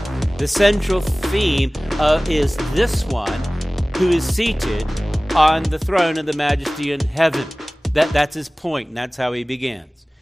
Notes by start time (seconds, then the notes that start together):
0.05 C2, closed hi-hat, ride
0.14 snare
0.22 F1, kick, closed hi-hat
0.39 kick, closed hi-hat
0.56 F1, snare, closed hi-hat
0.73 closed hi-hat
0.90 closed hi-hat
1.07 F1, kick, closed hi-hat
1.24 C2, snare, closed hi-hat
1.41 closed hi-hat
1.58 kick, closed hi-hat
1.75 D#1, closed hi-hat
1.92 snare, closed hi-hat
2.09 closed hi-hat
2.17 snare
2.26 F1, closed hi-hat
2.43 kick, closed hi-hat
2.60 snare, closed hi-hat
2.76 G#1, closed hi-hat
2.93 F1, kick, closed hi-hat
3.10 kick, closed hi-hat
3.27 F1, snare, closed hi-hat
3.44 closed hi-hat
3.61 closed hi-hat
3.78 F1, kick, closed hi-hat
3.95 C2, snare, closed hi-hat
4.12 closed hi-hat
4.29 kick, closed hi-hat
4.46 D#1, closed hi-hat
4.63 snare, closed hi-hat
4.80 closed hi-hat
4.88 snare
4.97 G#1, closed hi-hat
5.14 kick, closed hi-hat
5.31 snare, closed hi-hat
5.48 C2, closed hi-hat
5.65 kick, closed hi-hat
5.82 kick, closed hi-hat
5.99 snare, closed hi-hat
6.15 closed hi-hat
6.32 closed hi-hat
6.49 kick, closed hi-hat
6.66 snare, closed hi-hat
6.83 closed hi-hat
7.00 kick, closed hi-hat
7.17 closed hi-hat
7.34 snare, closed hi-hat
7.51 closed hi-hat
7.60 snare
7.68 closed hi-hat
7.85 kick, closed hi-hat
8.02 snare, closed hi-hat
8.10 kick
8.19 closed hi-hat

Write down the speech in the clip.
The central theme uh, is this one who is seated on the throne of the majesty in heaven. That, that's his point, and that's how he begins.